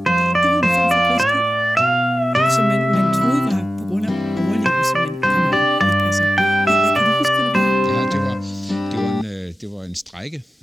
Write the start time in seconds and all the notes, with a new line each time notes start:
0.06 F2 C5
0.35 D5
0.63 F3 A3 C4 F4 C5
0.91 C4 F4 D5
1.20 A2 D5
1.77 B2 F5
2.20 E5
2.35 C3 E5
2.93 E3 G3 C4 E4
3.21 C4 E4
3.50 G2
4.08 E3 G3 C4 E4
4.37 C4 E4
4.66 C3 C5
4.95 D5
5.23 G3 C4 D4 G4 C5
5.52 D4 G4 D5
5.81 G2 D5
6.38 G3 C4 D4 G4 G5
6.67 D4 G4 E5
6.96 C3 D5
7.25 D5
7.54 G3 C4 D4 G4 C5
8.11 G2
8.69 G3 C4 D4 G4
8.97 D4 G4